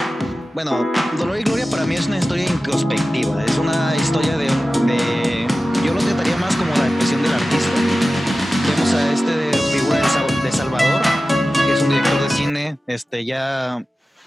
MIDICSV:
0, 0, Header, 1, 7, 480
1, 0, Start_track
1, 0, Tempo, 504202
1, 1393, Time_signature, 4, 2, 24, 8
1, 11899, End_track
2, 0, Start_track
2, 0, Title_t, "Analog synth lead"
2, 0, Program_c, 0, 81
2, 9073, Note_on_c, 0, 73, 110
2, 9251, Note_off_c, 0, 73, 0
2, 9432, Note_on_c, 0, 76, 86
2, 9522, Note_off_c, 0, 76, 0
2, 9553, Note_on_c, 0, 73, 90
2, 9731, Note_off_c, 0, 73, 0
2, 9793, Note_on_c, 0, 73, 87
2, 9882, Note_off_c, 0, 73, 0
2, 10273, Note_on_c, 0, 76, 87
2, 10452, Note_off_c, 0, 76, 0
2, 10512, Note_on_c, 0, 76, 78
2, 10602, Note_off_c, 0, 76, 0
2, 10752, Note_on_c, 0, 73, 80
2, 10842, Note_off_c, 0, 73, 0
2, 10992, Note_on_c, 0, 73, 108
2, 11171, Note_off_c, 0, 73, 0
2, 11351, Note_on_c, 0, 71, 79
2, 11441, Note_off_c, 0, 71, 0
2, 11471, Note_on_c, 0, 73, 86
2, 11650, Note_off_c, 0, 73, 0
2, 11712, Note_on_c, 0, 71, 95
2, 11801, Note_off_c, 0, 71, 0
2, 11899, End_track
3, 0, Start_track
3, 0, Title_t, "Grand piano"
3, 0, Program_c, 1, 0
3, 0, Note_on_c, 1, 59, 81
3, 0, Note_on_c, 1, 64, 72
3, 0, Note_on_c, 1, 66, 72
3, 0, Note_on_c, 1, 68, 85
3, 316, Note_off_c, 1, 59, 0
3, 317, Note_off_c, 1, 64, 0
3, 318, Note_off_c, 1, 66, 0
3, 319, Note_off_c, 1, 68, 0
3, 670, Note_on_c, 1, 59, 81
3, 672, Note_on_c, 1, 64, 77
3, 673, Note_on_c, 1, 66, 75
3, 675, Note_on_c, 1, 68, 90
3, 1125, Note_off_c, 1, 59, 0
3, 1126, Note_off_c, 1, 64, 0
3, 1127, Note_off_c, 1, 66, 0
3, 1128, Note_off_c, 1, 68, 0
3, 1390, Note_on_c, 1, 56, 87
3, 1391, Note_on_c, 1, 61, 78
3, 1393, Note_on_c, 1, 64, 74
3, 1395, Note_on_c, 1, 68, 96
3, 1997, Note_off_c, 1, 56, 0
3, 1997, Note_off_c, 1, 61, 0
3, 1998, Note_off_c, 1, 64, 0
3, 1999, Note_off_c, 1, 68, 0
3, 2590, Note_on_c, 1, 56, 82
3, 2591, Note_on_c, 1, 61, 71
3, 2593, Note_on_c, 1, 64, 74
3, 2594, Note_on_c, 1, 68, 90
3, 3045, Note_off_c, 1, 56, 0
3, 3046, Note_off_c, 1, 61, 0
3, 3047, Note_off_c, 1, 64, 0
3, 3047, Note_off_c, 1, 68, 0
3, 3310, Note_on_c, 1, 56, 84
3, 3311, Note_on_c, 1, 61, 77
3, 3313, Note_on_c, 1, 64, 76
3, 3314, Note_on_c, 1, 68, 94
3, 3917, Note_off_c, 1, 56, 0
3, 3917, Note_off_c, 1, 61, 0
3, 3918, Note_off_c, 1, 64, 0
3, 3919, Note_off_c, 1, 68, 0
3, 4510, Note_on_c, 1, 56, 85
3, 4512, Note_on_c, 1, 61, 74
3, 4513, Note_on_c, 1, 64, 75
3, 4515, Note_on_c, 1, 70, 93
3, 4965, Note_off_c, 1, 56, 0
3, 4966, Note_off_c, 1, 61, 0
3, 4967, Note_off_c, 1, 64, 0
3, 4968, Note_off_c, 1, 70, 0
3, 5230, Note_on_c, 1, 58, 89
3, 5231, Note_on_c, 1, 61, 82
3, 5233, Note_on_c, 1, 66, 82
3, 5235, Note_on_c, 1, 70, 96
3, 5837, Note_off_c, 1, 58, 0
3, 5837, Note_off_c, 1, 61, 0
3, 5838, Note_off_c, 1, 66, 0
3, 5839, Note_off_c, 1, 70, 0
3, 6430, Note_on_c, 1, 58, 85
3, 6432, Note_on_c, 1, 61, 79
3, 6433, Note_on_c, 1, 66, 80
3, 6435, Note_on_c, 1, 70, 95
3, 6885, Note_off_c, 1, 58, 0
3, 6886, Note_off_c, 1, 61, 0
3, 6887, Note_off_c, 1, 66, 0
3, 6888, Note_off_c, 1, 70, 0
3, 7150, Note_on_c, 1, 58, 92
3, 7152, Note_on_c, 1, 61, 82
3, 7153, Note_on_c, 1, 66, 86
3, 7155, Note_on_c, 1, 70, 100
3, 7757, Note_off_c, 1, 58, 0
3, 7757, Note_off_c, 1, 61, 0
3, 7758, Note_off_c, 1, 66, 0
3, 7759, Note_off_c, 1, 70, 0
3, 8350, Note_on_c, 1, 58, 84
3, 8352, Note_on_c, 1, 61, 81
3, 8353, Note_on_c, 1, 66, 84
3, 8355, Note_on_c, 1, 70, 96
3, 8805, Note_off_c, 1, 58, 0
3, 8806, Note_off_c, 1, 61, 0
3, 8807, Note_off_c, 1, 66, 0
3, 8808, Note_off_c, 1, 70, 0
3, 9071, Note_on_c, 1, 56, 77
3, 9072, Note_on_c, 1, 61, 72
3, 9073, Note_on_c, 1, 64, 71
3, 9074, Note_on_c, 1, 68, 74
3, 9075, Note_on_c, 1, 73, 91
3, 9677, Note_off_c, 1, 56, 0
3, 9677, Note_off_c, 1, 61, 0
3, 9678, Note_off_c, 1, 64, 0
3, 9679, Note_off_c, 1, 68, 0
3, 9679, Note_off_c, 1, 73, 0
3, 10750, Note_on_c, 1, 56, 81
3, 10751, Note_on_c, 1, 61, 72
3, 10752, Note_on_c, 1, 64, 72
3, 10753, Note_on_c, 1, 68, 70
3, 10754, Note_on_c, 1, 73, 87
3, 10902, Note_off_c, 1, 56, 0
3, 10903, Note_off_c, 1, 61, 0
3, 10904, Note_off_c, 1, 64, 0
3, 10904, Note_off_c, 1, 68, 0
3, 10905, Note_off_c, 1, 73, 0
3, 10990, Note_on_c, 1, 56, 81
3, 10992, Note_on_c, 1, 61, 74
3, 10993, Note_on_c, 1, 64, 75
3, 10994, Note_on_c, 1, 68, 72
3, 10995, Note_on_c, 1, 73, 92
3, 11597, Note_off_c, 1, 56, 0
3, 11597, Note_off_c, 1, 61, 0
3, 11598, Note_off_c, 1, 64, 0
3, 11598, Note_off_c, 1, 68, 0
3, 11599, Note_off_c, 1, 73, 0
3, 11899, End_track
4, 0, Start_track
4, 0, Title_t, "Analog synth pad"
4, 0, Program_c, 2, 89
4, 1393, Note_on_c, 2, 49, 81
4, 1393, Note_on_c, 2, 52, 76
4, 1393, Note_on_c, 2, 56, 75
4, 1393, Note_on_c, 2, 64, 88
4, 3294, Note_off_c, 2, 56, 0
4, 3312, Note_on_c, 2, 58, 79
4, 5195, Note_off_c, 2, 52, 0
4, 5195, Note_off_c, 2, 64, 0
4, 5213, Note_off_c, 2, 58, 0
4, 5232, Note_on_c, 2, 54, 82
4, 5232, Note_on_c, 2, 58, 81
4, 5232, Note_on_c, 2, 66, 95
4, 7133, Note_off_c, 2, 66, 0
4, 7152, Note_on_c, 2, 64, 96
4, 9034, Note_off_c, 2, 54, 0
4, 9034, Note_off_c, 2, 58, 0
4, 9035, Note_off_c, 2, 49, 0
4, 9053, Note_off_c, 2, 64, 0
4, 9073, Note_on_c, 2, 56, 81
4, 9073, Note_on_c, 2, 64, 99
4, 9074, Note_on_c, 2, 49, 86
4, 9074, Note_on_c, 2, 52, 82
4, 11899, Note_off_c, 2, 49, 0
4, 11899, Note_off_c, 2, 52, 0
4, 11899, Note_off_c, 2, 56, 0
4, 11899, Note_off_c, 2, 64, 0
4, 11899, End_track
5, 0, Start_track
5, 0, Title_t, "Fingered electric bass"
5, 0, Program_c, 3, 33
5, 1393, Note_on_c, 3, 37, 94
5, 1633, Note_on_c, 3, 49, 87
5, 1647, Note_off_c, 3, 37, 0
5, 1789, Note_off_c, 3, 49, 0
5, 1873, Note_on_c, 3, 37, 104
5, 2029, Note_off_c, 3, 37, 0
5, 2115, Note_on_c, 3, 49, 100
5, 2270, Note_off_c, 3, 49, 0
5, 2351, Note_on_c, 3, 37, 106
5, 2507, Note_off_c, 3, 37, 0
5, 2593, Note_on_c, 3, 49, 90
5, 2749, Note_off_c, 3, 49, 0
5, 2833, Note_on_c, 3, 39, 91
5, 2989, Note_off_c, 3, 39, 0
5, 3073, Note_on_c, 3, 38, 91
5, 3229, Note_off_c, 3, 38, 0
5, 3313, Note_on_c, 3, 37, 109
5, 3469, Note_off_c, 3, 37, 0
5, 3553, Note_on_c, 3, 49, 94
5, 3709, Note_off_c, 3, 49, 0
5, 3793, Note_on_c, 3, 37, 99
5, 3949, Note_off_c, 3, 37, 0
5, 4035, Note_on_c, 3, 49, 104
5, 4191, Note_off_c, 3, 49, 0
5, 4273, Note_on_c, 3, 37, 104
5, 4513, Note_on_c, 3, 49, 99
5, 4527, Note_off_c, 3, 37, 0
5, 4669, Note_off_c, 3, 49, 0
5, 4752, Note_on_c, 3, 32, 95
5, 4908, Note_off_c, 3, 32, 0
5, 4995, Note_on_c, 3, 31, 86
5, 5151, Note_off_c, 3, 31, 0
5, 5233, Note_on_c, 3, 30, 109
5, 5389, Note_off_c, 3, 30, 0
5, 5472, Note_on_c, 3, 42, 95
5, 5628, Note_off_c, 3, 42, 0
5, 5713, Note_on_c, 3, 30, 99
5, 5869, Note_off_c, 3, 30, 0
5, 5955, Note_on_c, 3, 42, 99
5, 6110, Note_off_c, 3, 42, 0
5, 6191, Note_on_c, 3, 30, 105
5, 6347, Note_off_c, 3, 30, 0
5, 6432, Note_on_c, 3, 42, 96
5, 6588, Note_off_c, 3, 42, 0
5, 6672, Note_on_c, 3, 32, 93
5, 6829, Note_off_c, 3, 32, 0
5, 6912, Note_on_c, 3, 31, 94
5, 7069, Note_off_c, 3, 31, 0
5, 7152, Note_on_c, 3, 30, 109
5, 7308, Note_off_c, 3, 30, 0
5, 7392, Note_on_c, 3, 42, 102
5, 7548, Note_off_c, 3, 42, 0
5, 7633, Note_on_c, 3, 30, 115
5, 7789, Note_off_c, 3, 30, 0
5, 7875, Note_on_c, 3, 42, 100
5, 8030, Note_off_c, 3, 42, 0
5, 8112, Note_on_c, 3, 30, 110
5, 8268, Note_off_c, 3, 30, 0
5, 8352, Note_on_c, 3, 42, 100
5, 8508, Note_off_c, 3, 42, 0
5, 9074, Note_on_c, 3, 37, 106
5, 9313, Note_on_c, 3, 49, 97
5, 9327, Note_off_c, 3, 37, 0
5, 9469, Note_off_c, 3, 49, 0
5, 9553, Note_on_c, 3, 37, 106
5, 9709, Note_off_c, 3, 37, 0
5, 9795, Note_on_c, 3, 49, 107
5, 9950, Note_off_c, 3, 49, 0
5, 10031, Note_on_c, 3, 37, 111
5, 10188, Note_off_c, 3, 37, 0
5, 10274, Note_on_c, 3, 49, 97
5, 10429, Note_off_c, 3, 49, 0
5, 10514, Note_on_c, 3, 39, 100
5, 10669, Note_off_c, 3, 39, 0
5, 10753, Note_on_c, 3, 38, 101
5, 10909, Note_off_c, 3, 38, 0
5, 10993, Note_on_c, 3, 37, 109
5, 11149, Note_off_c, 3, 37, 0
5, 11232, Note_on_c, 3, 49, 100
5, 11388, Note_off_c, 3, 49, 0
5, 11472, Note_on_c, 3, 37, 104
5, 11628, Note_off_c, 3, 37, 0
5, 11715, Note_on_c, 3, 49, 111
5, 11870, Note_off_c, 3, 49, 0
5, 11899, End_track
6, 0, Start_track
6, 0, Title_t, "Riser"
6, 0, Program_c, 4, 103
6, 1393, Note_on_c, 4, 60, 86
6, 8593, Note_off_c, 4, 60, 0
6, 11899, End_track
7, 0, Start_track
7, 0, Title_t, "Drums"
7, 195, Note_on_c, 9, 36, 98
7, 291, Note_off_c, 9, 36, 0
7, 914, Note_on_c, 9, 39, 117
7, 917, Note_on_c, 9, 38, 97
7, 1009, Note_off_c, 9, 39, 0
7, 1013, Note_off_c, 9, 38, 0
7, 1155, Note_on_c, 9, 36, 88
7, 1250, Note_off_c, 9, 36, 0
7, 1392, Note_on_c, 9, 38, 50
7, 1392, Note_on_c, 9, 42, 93
7, 1392, Note_on_c, 9, 49, 94
7, 1393, Note_on_c, 9, 36, 115
7, 1487, Note_off_c, 9, 38, 0
7, 1487, Note_off_c, 9, 42, 0
7, 1487, Note_off_c, 9, 49, 0
7, 1488, Note_off_c, 9, 36, 0
7, 1632, Note_on_c, 9, 42, 82
7, 1727, Note_off_c, 9, 42, 0
7, 1752, Note_on_c, 9, 36, 91
7, 1847, Note_off_c, 9, 36, 0
7, 1872, Note_on_c, 9, 38, 57
7, 1874, Note_on_c, 9, 42, 89
7, 1967, Note_off_c, 9, 38, 0
7, 1970, Note_off_c, 9, 42, 0
7, 2111, Note_on_c, 9, 42, 68
7, 2115, Note_on_c, 9, 36, 96
7, 2206, Note_off_c, 9, 42, 0
7, 2210, Note_off_c, 9, 36, 0
7, 2351, Note_on_c, 9, 36, 77
7, 2352, Note_on_c, 9, 38, 59
7, 2354, Note_on_c, 9, 42, 88
7, 2446, Note_off_c, 9, 36, 0
7, 2447, Note_off_c, 9, 38, 0
7, 2449, Note_off_c, 9, 42, 0
7, 2592, Note_on_c, 9, 42, 70
7, 2688, Note_off_c, 9, 42, 0
7, 2832, Note_on_c, 9, 42, 97
7, 2833, Note_on_c, 9, 38, 65
7, 2927, Note_off_c, 9, 42, 0
7, 2928, Note_off_c, 9, 38, 0
7, 3073, Note_on_c, 9, 42, 68
7, 3168, Note_off_c, 9, 42, 0
7, 3312, Note_on_c, 9, 38, 70
7, 3312, Note_on_c, 9, 42, 98
7, 3407, Note_off_c, 9, 38, 0
7, 3407, Note_off_c, 9, 42, 0
7, 3552, Note_on_c, 9, 42, 85
7, 3647, Note_off_c, 9, 42, 0
7, 3792, Note_on_c, 9, 38, 76
7, 3795, Note_on_c, 9, 42, 93
7, 3888, Note_off_c, 9, 38, 0
7, 3890, Note_off_c, 9, 42, 0
7, 4032, Note_on_c, 9, 42, 74
7, 4035, Note_on_c, 9, 36, 101
7, 4127, Note_off_c, 9, 42, 0
7, 4131, Note_off_c, 9, 36, 0
7, 4272, Note_on_c, 9, 38, 73
7, 4275, Note_on_c, 9, 42, 84
7, 4368, Note_off_c, 9, 38, 0
7, 4370, Note_off_c, 9, 42, 0
7, 4513, Note_on_c, 9, 42, 71
7, 4608, Note_off_c, 9, 42, 0
7, 4752, Note_on_c, 9, 38, 83
7, 4752, Note_on_c, 9, 42, 101
7, 4847, Note_off_c, 9, 42, 0
7, 4848, Note_off_c, 9, 38, 0
7, 4993, Note_on_c, 9, 42, 68
7, 4995, Note_on_c, 9, 36, 87
7, 5088, Note_off_c, 9, 42, 0
7, 5090, Note_off_c, 9, 36, 0
7, 5232, Note_on_c, 9, 38, 84
7, 5232, Note_on_c, 9, 42, 101
7, 5233, Note_on_c, 9, 36, 121
7, 5234, Note_on_c, 9, 54, 48
7, 5327, Note_off_c, 9, 38, 0
7, 5328, Note_off_c, 9, 36, 0
7, 5328, Note_off_c, 9, 42, 0
7, 5329, Note_off_c, 9, 54, 0
7, 5469, Note_on_c, 9, 54, 49
7, 5471, Note_on_c, 9, 42, 84
7, 5472, Note_on_c, 9, 38, 92
7, 5564, Note_off_c, 9, 54, 0
7, 5567, Note_off_c, 9, 38, 0
7, 5567, Note_off_c, 9, 42, 0
7, 5592, Note_on_c, 9, 36, 91
7, 5594, Note_on_c, 9, 54, 33
7, 5687, Note_off_c, 9, 36, 0
7, 5690, Note_off_c, 9, 54, 0
7, 5711, Note_on_c, 9, 54, 79
7, 5712, Note_on_c, 9, 38, 86
7, 5714, Note_on_c, 9, 42, 95
7, 5806, Note_off_c, 9, 54, 0
7, 5807, Note_off_c, 9, 38, 0
7, 5809, Note_off_c, 9, 42, 0
7, 5951, Note_on_c, 9, 42, 70
7, 5952, Note_on_c, 9, 38, 94
7, 5952, Note_on_c, 9, 54, 52
7, 5955, Note_on_c, 9, 36, 102
7, 6046, Note_off_c, 9, 42, 0
7, 6047, Note_off_c, 9, 38, 0
7, 6047, Note_off_c, 9, 54, 0
7, 6050, Note_off_c, 9, 36, 0
7, 6071, Note_on_c, 9, 54, 33
7, 6166, Note_off_c, 9, 54, 0
7, 6191, Note_on_c, 9, 36, 81
7, 6192, Note_on_c, 9, 38, 99
7, 6192, Note_on_c, 9, 54, 55
7, 6194, Note_on_c, 9, 42, 91
7, 6286, Note_off_c, 9, 36, 0
7, 6287, Note_off_c, 9, 38, 0
7, 6287, Note_off_c, 9, 54, 0
7, 6289, Note_off_c, 9, 42, 0
7, 6432, Note_on_c, 9, 38, 99
7, 6432, Note_on_c, 9, 42, 70
7, 6432, Note_on_c, 9, 54, 53
7, 6527, Note_off_c, 9, 38, 0
7, 6527, Note_off_c, 9, 54, 0
7, 6528, Note_off_c, 9, 42, 0
7, 6552, Note_on_c, 9, 54, 31
7, 6647, Note_off_c, 9, 54, 0
7, 6671, Note_on_c, 9, 42, 108
7, 6672, Note_on_c, 9, 38, 106
7, 6672, Note_on_c, 9, 54, 85
7, 6766, Note_off_c, 9, 42, 0
7, 6767, Note_off_c, 9, 38, 0
7, 6767, Note_off_c, 9, 54, 0
7, 6912, Note_on_c, 9, 38, 104
7, 6912, Note_on_c, 9, 42, 70
7, 6914, Note_on_c, 9, 54, 53
7, 7007, Note_off_c, 9, 38, 0
7, 7007, Note_off_c, 9, 42, 0
7, 7010, Note_off_c, 9, 54, 0
7, 7031, Note_on_c, 9, 38, 102
7, 7127, Note_off_c, 9, 38, 0
7, 7152, Note_on_c, 9, 38, 101
7, 7152, Note_on_c, 9, 42, 105
7, 7154, Note_on_c, 9, 54, 46
7, 7247, Note_off_c, 9, 38, 0
7, 7247, Note_off_c, 9, 42, 0
7, 7249, Note_off_c, 9, 54, 0
7, 7272, Note_on_c, 9, 38, 107
7, 7367, Note_off_c, 9, 38, 0
7, 7389, Note_on_c, 9, 54, 51
7, 7391, Note_on_c, 9, 38, 109
7, 7391, Note_on_c, 9, 42, 86
7, 7484, Note_off_c, 9, 54, 0
7, 7486, Note_off_c, 9, 38, 0
7, 7486, Note_off_c, 9, 42, 0
7, 7512, Note_on_c, 9, 38, 101
7, 7515, Note_on_c, 9, 54, 36
7, 7607, Note_off_c, 9, 38, 0
7, 7610, Note_off_c, 9, 54, 0
7, 7631, Note_on_c, 9, 54, 78
7, 7632, Note_on_c, 9, 38, 108
7, 7634, Note_on_c, 9, 42, 97
7, 7726, Note_off_c, 9, 54, 0
7, 7727, Note_off_c, 9, 38, 0
7, 7729, Note_off_c, 9, 42, 0
7, 7752, Note_on_c, 9, 38, 107
7, 7847, Note_off_c, 9, 38, 0
7, 7872, Note_on_c, 9, 38, 114
7, 7872, Note_on_c, 9, 42, 76
7, 7872, Note_on_c, 9, 54, 52
7, 7875, Note_on_c, 9, 36, 105
7, 7967, Note_off_c, 9, 42, 0
7, 7967, Note_off_c, 9, 54, 0
7, 7968, Note_off_c, 9, 38, 0
7, 7970, Note_off_c, 9, 36, 0
7, 7992, Note_on_c, 9, 38, 112
7, 7992, Note_on_c, 9, 54, 34
7, 8087, Note_off_c, 9, 38, 0
7, 8087, Note_off_c, 9, 54, 0
7, 8112, Note_on_c, 9, 38, 112
7, 8113, Note_on_c, 9, 54, 54
7, 8114, Note_on_c, 9, 42, 92
7, 8207, Note_off_c, 9, 38, 0
7, 8208, Note_off_c, 9, 54, 0
7, 8209, Note_off_c, 9, 42, 0
7, 8232, Note_on_c, 9, 38, 122
7, 8327, Note_off_c, 9, 38, 0
7, 8352, Note_on_c, 9, 54, 53
7, 8353, Note_on_c, 9, 42, 71
7, 8448, Note_off_c, 9, 42, 0
7, 8448, Note_off_c, 9, 54, 0
7, 9073, Note_on_c, 9, 36, 119
7, 9073, Note_on_c, 9, 42, 105
7, 9073, Note_on_c, 9, 49, 107
7, 9074, Note_on_c, 9, 54, 50
7, 9168, Note_off_c, 9, 36, 0
7, 9168, Note_off_c, 9, 42, 0
7, 9168, Note_off_c, 9, 49, 0
7, 9169, Note_off_c, 9, 54, 0
7, 9193, Note_on_c, 9, 54, 34
7, 9288, Note_off_c, 9, 54, 0
7, 9309, Note_on_c, 9, 54, 51
7, 9312, Note_on_c, 9, 42, 91
7, 9404, Note_off_c, 9, 54, 0
7, 9407, Note_off_c, 9, 42, 0
7, 9432, Note_on_c, 9, 36, 97
7, 9435, Note_on_c, 9, 54, 34
7, 9528, Note_off_c, 9, 36, 0
7, 9530, Note_off_c, 9, 54, 0
7, 9551, Note_on_c, 9, 54, 85
7, 9553, Note_on_c, 9, 39, 127
7, 9555, Note_on_c, 9, 42, 96
7, 9556, Note_on_c, 9, 38, 94
7, 9646, Note_off_c, 9, 54, 0
7, 9648, Note_off_c, 9, 39, 0
7, 9651, Note_off_c, 9, 38, 0
7, 9651, Note_off_c, 9, 42, 0
7, 9792, Note_on_c, 9, 42, 75
7, 9792, Note_on_c, 9, 54, 53
7, 9796, Note_on_c, 9, 36, 108
7, 9887, Note_off_c, 9, 42, 0
7, 9887, Note_off_c, 9, 54, 0
7, 9891, Note_off_c, 9, 36, 0
7, 9911, Note_on_c, 9, 54, 32
7, 10006, Note_off_c, 9, 54, 0
7, 10031, Note_on_c, 9, 36, 82
7, 10032, Note_on_c, 9, 54, 56
7, 10035, Note_on_c, 9, 42, 87
7, 10127, Note_off_c, 9, 36, 0
7, 10127, Note_off_c, 9, 54, 0
7, 10130, Note_off_c, 9, 42, 0
7, 10272, Note_on_c, 9, 54, 57
7, 10273, Note_on_c, 9, 42, 73
7, 10367, Note_off_c, 9, 54, 0
7, 10368, Note_off_c, 9, 42, 0
7, 10391, Note_on_c, 9, 54, 32
7, 10487, Note_off_c, 9, 54, 0
7, 10511, Note_on_c, 9, 42, 100
7, 10511, Note_on_c, 9, 54, 87
7, 10514, Note_on_c, 9, 39, 127
7, 10517, Note_on_c, 9, 38, 106
7, 10606, Note_off_c, 9, 54, 0
7, 10607, Note_off_c, 9, 42, 0
7, 10609, Note_off_c, 9, 39, 0
7, 10613, Note_off_c, 9, 38, 0
7, 10752, Note_on_c, 9, 42, 71
7, 10755, Note_on_c, 9, 54, 57
7, 10847, Note_off_c, 9, 42, 0
7, 10850, Note_off_c, 9, 54, 0
7, 10992, Note_on_c, 9, 42, 104
7, 10994, Note_on_c, 9, 54, 51
7, 11087, Note_off_c, 9, 42, 0
7, 11089, Note_off_c, 9, 54, 0
7, 11114, Note_on_c, 9, 54, 35
7, 11209, Note_off_c, 9, 54, 0
7, 11229, Note_on_c, 9, 54, 51
7, 11232, Note_on_c, 9, 42, 91
7, 11324, Note_off_c, 9, 54, 0
7, 11327, Note_off_c, 9, 42, 0
7, 11471, Note_on_c, 9, 39, 125
7, 11471, Note_on_c, 9, 54, 81
7, 11474, Note_on_c, 9, 42, 98
7, 11475, Note_on_c, 9, 38, 98
7, 11567, Note_off_c, 9, 39, 0
7, 11567, Note_off_c, 9, 54, 0
7, 11569, Note_off_c, 9, 42, 0
7, 11570, Note_off_c, 9, 38, 0
7, 11711, Note_on_c, 9, 42, 74
7, 11712, Note_on_c, 9, 54, 51
7, 11715, Note_on_c, 9, 36, 110
7, 11807, Note_off_c, 9, 42, 0
7, 11807, Note_off_c, 9, 54, 0
7, 11810, Note_off_c, 9, 36, 0
7, 11832, Note_on_c, 9, 54, 35
7, 11899, Note_off_c, 9, 54, 0
7, 11899, End_track
0, 0, End_of_file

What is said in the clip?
Bueno, Dolor y Gloria para mí es una historia introspectiva. Es una historia de, un- de yo lo trataría más como la depresión del artista. Vemos a este figura del, de Salvador, que es un director de cine, este ya